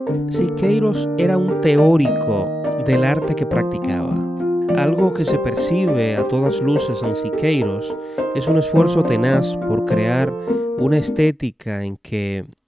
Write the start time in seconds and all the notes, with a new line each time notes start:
0.07 D3 A#4
0.34 A#3 A4
0.63 D3 A#4
0.95 D4
1.20 D3 A4
1.48 G4 A#4
1.78 D#3 D5
2.05 A#3 D#5
2.37 D#3
2.64 D#4 D5
2.93 D#3 C5
3.22 G4 A#4
3.51 F3 C5
3.82 C4
4.11 F3
4.40 F4
4.69 F3 D5
4.98 A4 A#4
5.28 G3 C5
5.57 D4 C5
5.87 G3 D5
6.18 G4 C5
6.46 G3 A#4
6.76 A#4 C5
7.04 D#4 A#4
7.33 G4 A4
7.61 D#4 A#4
7.90 A#4
8.18 D#4 C5
8.47 A#4 D#5
8.76 F3 C5
9.04 D4 C5
9.33 F3 D5
9.62 F4
9.90 F3 C5
10.20 A4
10.47 A#3 A#4
10.78 D4
11.08 A#3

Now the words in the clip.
Siqueiros era un teórico del arte que practicaba. Algo que se percibe a todas luces en Siqueiros es un esfuerzo tenaz por crear una estética en que